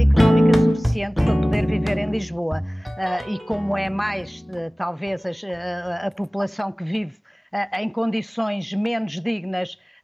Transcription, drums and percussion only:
0.20 cajon bass medium
0.54 cajon slap loud
0.85 cajon bass medium
1.19 cajon bass loud
1.53 cajon bass loud
1.86 cajon slap loud
2.19 cajon slap soft
2.52 cajon slap soft
2.87 cajon bass medium
3.20 cajon slap loud
3.85 cajon bass loud
4.20 cajon bass loud
4.53 cajon slap loud
4.85 cajon slap soft
5.06 cajon bass loud
5.19 cajon slap soft
5.53 cajon bass loud
5.87 cajon slap loud

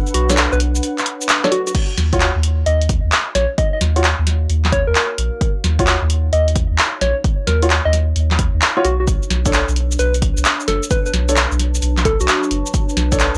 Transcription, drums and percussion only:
0.07 shaker soft
0.14 closed hi-hat loud
0.30 snare medium
0.30 closed hi-hat medium
0.30 shaker medium
0.37 clap loud
0.37 closed hi-hat medium
0.37 shaker medium
0.53 shaker soft
0.60 closed hi-hat loud
0.75 shaker medium
0.83 closed hi-hat medium
0.83 shaker medium
0.98 clap medium
0.98 closed hi-hat soft
0.98 shaker soft
1.06 closed hi-hat loud
1.21 shaker medium
1.29 clap loud
1.29 closed hi-hat medium
1.29 shaker medium
1.44 snare medium
1.44 shaker soft
1.52 closed hi-hat loud
1.67 closed hi-hat soft
1.67 shaker medium
1.75 kick loud
1.75 closed hi-hat medium
1.75 crash medium
1.98 snare medium
1.98 closed hi-hat loud
2.13 kick loud
2.13 closed hi-hat medium
2.20 clap loud
2.20 closed hi-hat medium
2.43 closed hi-hat loud
2.66 closed hi-hat medium
2.81 closed hi-hat medium
2.89 kick loud
2.89 closed hi-hat loud
3.12 clap loud
3.12 closed hi-hat medium
3.35 snare medium
3.35 closed hi-hat loud
3.58 kick loud
3.58 closed hi-hat medium
3.81 snare medium
3.81 closed hi-hat loud
3.96 closed hi-hat medium
4.04 clap loud
4.04 closed hi-hat medium
4.27 snare soft
4.27 closed hi-hat loud
4.50 closed hi-hat medium
4.65 clap medium
4.65 snare medium
4.65 closed hi-hat soft
4.72 kick loud
4.72 closed hi-hat loud
4.95 clap loud
4.95 closed hi-hat medium
5.18 closed hi-hat loud
5.41 kick loud
5.41 closed hi-hat medium
5.64 snare medium
5.64 closed hi-hat loud
5.79 kick loud
5.79 closed hi-hat medium
5.87 clap loud
5.87 closed hi-hat medium
6.10 closed hi-hat loud
6.33 closed hi-hat medium
6.48 closed hi-hat medium
6.56 kick loud
6.56 closed hi-hat loud
6.78 clap loud
6.78 closed hi-hat medium
7.01 snare medium
7.01 closed hi-hat medium
7.24 kick loud
7.24 closed hi-hat medium
7.47 snare medium
7.47 closed hi-hat loud
7.62 closed hi-hat medium
7.70 clap loud
7.70 closed hi-hat medium
7.93 snare soft
7.93 closed hi-hat loud
8.16 closed hi-hat medium
8.31 clap medium
8.31 snare medium
8.31 closed hi-hat soft
8.39 kick loud
8.39 closed hi-hat loud
8.62 clap loud
8.62 closed hi-hat medium
8.85 closed hi-hat loud
9.07 kick loud
9.07 closed hi-hat medium
9.07 shaker medium
9.23 shaker soft
9.30 snare medium
9.30 closed hi-hat loud
9.46 kick loud
9.46 closed hi-hat medium
9.46 shaker medium
9.53 clap loud
9.53 closed hi-hat medium
9.53 shaker medium
9.69 shaker soft
9.76 closed hi-hat loud
9.91 shaker medium
9.99 closed hi-hat medium
9.99 shaker medium
10.14 closed hi-hat medium
10.14 shaker soft
10.22 kick loud
10.22 closed hi-hat loud
10.37 shaker medium
10.45 clap loud
10.45 closed hi-hat medium
10.45 shaker medium
10.60 shaker soft
10.68 snare soft
10.68 closed hi-hat loud
10.83 shaker medium
10.91 kick loud
10.91 closed hi-hat medium
10.91 shaker medium
11.06 shaker soft
11.14 snare medium
11.14 closed hi-hat loud
11.29 closed hi-hat medium
11.29 shaker medium
11.37 clap loud
11.37 closed hi-hat medium
11.37 shaker medium
11.52 shaker soft
11.59 snare soft
11.59 closed hi-hat loud
11.75 shaker medium
11.82 closed hi-hat medium
11.82 shaker medium
11.98 clap medium
11.98 snare medium
11.98 closed hi-hat soft
11.98 shaker soft
12.05 kick loud
12.05 closed hi-hat loud
12.20 shaker medium
12.28 clap loud
12.28 closed hi-hat medium
12.28 shaker medium
12.43 shaker soft
12.51 closed hi-hat loud
12.66 shaker medium
12.74 kick loud
12.74 closed hi-hat medium
12.74 shaker medium
12.89 shaker soft
12.97 snare medium
12.97 closed hi-hat loud
13.12 kick loud
13.12 closed hi-hat medium
13.12 shaker medium
13.20 clap loud
13.20 closed hi-hat medium
13.20 shaker medium

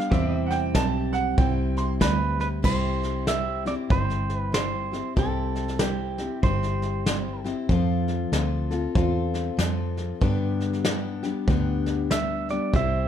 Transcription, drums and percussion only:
0.12 kick loud
0.12 snare soft
0.50 snare soft
0.75 kick medium
0.75 snare loud
0.75 hi-hat pedal medium
1.13 snare soft
1.38 kick loud
1.38 snare soft
1.77 snare soft
2.01 kick medium
2.01 snare loud
2.01 hi-hat pedal medium
2.40 snare soft
2.64 kick loud
2.64 snare soft
2.64 crash medium
3.03 snare soft
3.27 snare medium
3.27 hi-hat pedal medium
3.66 snare soft
3.90 kick loud
3.90 snare soft
4.10 snare soft
4.30 snare soft
4.54 snare loud
4.54 hi-hat pedal medium
4.93 snare soft
5.17 kick loud
5.17 snare soft
5.55 snare soft
5.68 snare soft
5.79 snare loud
5.79 hi-hat pedal medium
6.18 snare soft
6.43 kick loud
6.43 snare soft
6.63 snare soft
6.82 snare soft
7.06 snare loud
7.06 hi-hat pedal medium
7.45 snare soft
7.69 kick loud
7.69 snare soft
8.08 snare soft
8.33 snare medium
8.33 hi-hat pedal medium
8.71 snare soft
8.95 kick loud
8.95 snare soft
9.34 snare soft
9.59 snare medium
9.59 hi-hat pedal medium
9.97 snare soft
10.22 kick loud
10.22 snare soft
10.61 snare soft
10.73 snare soft
10.85 snare loud
10.85 hi-hat pedal medium
11.23 snare soft
11.48 kick loud
11.48 snare soft
11.86 snare soft
12.11 snare loud
12.11 hi-hat pedal medium
12.49 snare soft
12.73 kick loud
12.73 snare soft

